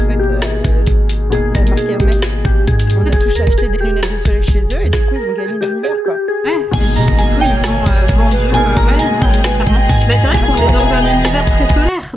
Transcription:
Already playing: 808-style bass G#1, grand piano B2 A#3 D#4 G#4, synth keys G#4
0.19 synth keys G4
0.42 synth keys G#4, snare, closed hi-hat
0.64 808-style bass G#1, kick, closed hi-hat
0.87 808-style bass G#1, kick, closed hi-hat
1.09 closed hi-hat
1.30 grand piano B2 A#3 D#4, synth keys G#4, closed hi-hat
1.34 grand piano G#4
1.55 808-style bass G#1, synth keys A#4, kick, closed hi-hat
1.67 closed hi-hat
1.77 synth keys G#4, closed hi-hat
2.00 808-style bass G#1, synth keys G4, kick, closed hi-hat
2.12 closed hi-hat
2.22 synth keys G#4, snare, closed hi-hat
2.45 808-style bass G#1, synth keys G4, kick
2.67 808-style bass G#2, synth keys G#4, kick, closed hi-hat
2.79 closed hi-hat
2.90 closed hi-hat
3.02 808-style bass B1
3.12 808-style bass E1, synth keys G#4, kick, closed hi-hat
3.35 808-style bass E2, synth keys A#4, closed hi-hat
3.47 808-style bass E1, kick
3.58 synth keys G#4, closed hi-hat
3.80 synth keys G4
4.03 synth keys G#4, snare, closed hi-hat
4.25 808-style bass E1, kick, closed hi-hat
4.47 808-style bass E1, kick, closed hi-hat
4.70 closed hi-hat
4.83 808-style bass E2
4.93 synth keys G#4, kick, snare
5.16 synth keys A#4
5.38 synth keys G#4
5.61 synth keys G4
5.83 synth keys G#4
6.06 synth keys G4
6.28 synth keys G#4
6.71 808-style bass G#1, grand piano B2 A#3 D#4, string section B2 A#3 G#4, synth keys G#5, kick, closed hi-hat, crash, impact
6.76 grand piano G#4
6.96 808-style bass B2, pan flute D#5, synth keys A#5, closed hi-hat
7.08 808-style bass G#1, kick
7.19 synth keys G#5, closed hi-hat
7.41 pan flute C#5, synth keys G5
7.64 synth keys G#5, snare, closed hi-hat
7.86 808-style bass G#1, kick, closed hi-hat
8.08 808-style bass G#1, kick, closed hi-hat
8.31 pan flute B4, closed hi-hat
8.52 grand piano B2 A#3 D#4, string section G#3, pan flute A#4, synth keys G#5, closed hi-hat
8.56 grand piano G#4
8.77 808-style bass G#1, synth keys A#5, kick, closed hi-hat
8.89 closed hi-hat
8.99 pan flute D#5, synth keys G#5, closed hi-hat
9.22 808-style bass G#1, pan flute C#5, synth keys G5, kick, closed hi-hat
9.34 closed hi-hat
9.44 pan flute B4, synth keys G#5, snare, closed hi-hat
9.67 808-style bass G#1, pan flute D#5, synth keys G5, kick
9.89 808-style bass G#2, synth keys G#5, kick, closed hi-hat
10.01 closed hi-hat
10.12 closed hi-hat
10.24 808-style bass B1
10.32 808-style bass E1, grand piano B2 G#3 E4, string section E3 B3, synth keys G#5, kick, closed hi-hat
10.36 grand piano G#4
10.57 808-style bass E2, pan flute E5, synth keys A#5, closed hi-hat
10.69 808-style bass E1, kick
10.80 synth keys G#5, closed hi-hat
11.02 pan flute D#5, synth keys G5
11.25 synth keys G#5, snare, closed hi-hat
11.47 808-style bass E1, kick, closed hi-hat
11.69 808-style bass E1, kick, closed hi-hat

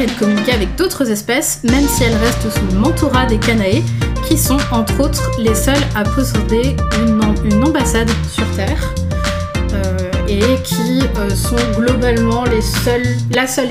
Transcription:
Already playing: supersaw synth F2 D#3 A3, steel pan D#5, riser
0.08 snare, closed hi-hat
0.23 steel pan D5, closed hi-hat
0.37 synth stab A3 D#4 F4 D#5, steel pan D#5, closed hi-hat
0.52 kick, snare
1.68 synth stab G3 A#3 D4 F4 A#4, kick, closed hi-hat, crash, downlifter
1.83 analog synth lead A#4, closed hi-hat
1.97 fingered electric bass A#1, closed hi-hat
2.12 analog synth lead D5, kick, closed hi-hat
2.27 snare, clap, closed hi-hat
2.41 closed hi-hat
2.55 fingered electric bass A#1, synth stab G3 A#3 D4 F4 A#4, kick, closed hi-hat
2.70 closed hi-hat
2.85 analog synth lead C5, closed hi-hat
3.00 closed hi-hat
3.14 fingered electric bass A#1, synth stab G3 A#3 D4 F4 A#4, analog synth lead A#4, kick, closed hi-hat
3.29 closed hi-hat
3.43 snare, clap, closed hi-hat
3.58 closed hi-hat
3.72 fingered electric bass A#2, open hi-hat
3.87 closed hi-hat
4.01 synth stab G3 A#3 D4 F4 A#4, kick, closed hi-hat
4.16 analog synth lead C5, closed hi-hat
4.30 fingered electric bass A#1, closed hi-hat
4.45 analog synth lead D5, kick, closed hi-hat
4.60 snare, clap, closed hi-hat
4.74 closed hi-hat
4.89 fingered electric bass A#1, synth stab G3 A#3 D4 F4 G4, kick, closed hi-hat
5.03 closed hi-hat
5.18 analog synth lead C5, closed hi-hat
5.33 closed hi-hat
5.47 fingered electric bass A#1, synth stab G3 A#3 D4 F4 G4, analog synth lead D5, kick, closed hi-hat
5.62 closed hi-hat
5.76 snare, clap, closed hi-hat
5.91 closed hi-hat
6.05 fingered electric bass A#2, analog synth lead D5, kick, open hi-hat
6.20 closed hi-hat
6.34 synth stab F#3 A#3 D#4 F4 A#4, kick, closed hi-hat
6.49 analog synth lead A#4, closed hi-hat
6.64 fingered electric bass D#2, closed hi-hat
6.78 analog synth lead D5, kick, closed hi-hat
6.93 snare, clap, closed hi-hat
7.07 closed hi-hat
7.22 fingered electric bass D#2, synth stab F#3 A#3 D#4 F4 A#4, kick, closed hi-hat
7.36 closed hi-hat
7.51 analog synth lead C5, closed hi-hat
7.66 closed hi-hat
7.80 fingered electric bass D#2, synth stab F#3 A#3 D#4 F4 A#4, analog synth lead A#4, kick, closed hi-hat
7.95 closed hi-hat
8.09 snare, clap, closed hi-hat
8.24 closed hi-hat
8.38 fingered electric bass F2, synth stab A3 C4 D#4 F4 C5, open hi-hat
8.53 closed hi-hat
8.67 kick, closed hi-hat
8.82 analog synth lead C5, closed hi-hat
8.96 fingered electric bass F2, closed hi-hat
9.11 analog synth lead D5, kick, closed hi-hat
9.26 snare, clap, closed hi-hat
9.40 closed hi-hat
9.55 fingered electric bass F2, synth stab A3 C4 D#4 F4 C5, kick, closed hi-hat
9.69 closed hi-hat
9.84 closed hi-hat
9.99 closed hi-hat
10.13 fingered electric bass F2, synth stab A3 C4 D#4 F4 C5, analog synth lead C5, kick, closed hi-hat
10.28 closed hi-hat
10.42 analog synth lead C5, snare, clap, closed hi-hat
10.57 closed hi-hat
10.71 fingered electric bass F3, analog synth lead A4, open hi-hat
10.86 closed hi-hat
11.00 synth stab G3 A#3 D4 F4 A#4, kick, closed hi-hat
11.15 analog synth lead A#4, closed hi-hat
11.30 fingered electric bass A#1, closed hi-hat
11.44 analog synth lead D5, kick, closed hi-hat
11.59 snare, clap, closed hi-hat
11.73 closed hi-hat
11.88 fingered electric bass A#1, synth stab G3 A#3 D4 F4 A#4, kick, closed hi-hat
12.02 closed hi-hat
12.17 analog synth lead C5, closed hi-hat
12.32 closed hi-hat
12.46 fingered electric bass A#1, synth stab G3 A#3 D4 F4 G4, analog synth lead A#4, kick, closed hi-hat
12.61 closed hi-hat
12.75 snare, clap, closed hi-hat
12.90 closed hi-hat
13.04 fingered electric bass A#2, open hi-hat
13.19 closed hi-hat

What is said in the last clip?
et de communiquer avec d'autres espèces, même si elle reste sous le mentorat des Canae, qui sont entre autres les seuls à posséder une, ambassade sur Terre. Euh, et qui euh, sont globalement la seule